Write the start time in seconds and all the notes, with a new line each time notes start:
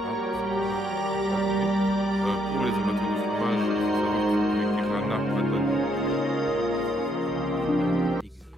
Already playing: G3 A#3 G4 A#4 A#5
0.34 D5
0.41 A#5
2.22 G#3 D#4
2.82 F#4
3.20 C5
4.55 C#3 A#3 A#4
4.68 C#4
4.97 F4
5.42 D#5
6.12 A#4
6.91 F3
7.02 C4
7.09 G4
7.68 D4
7.98 F5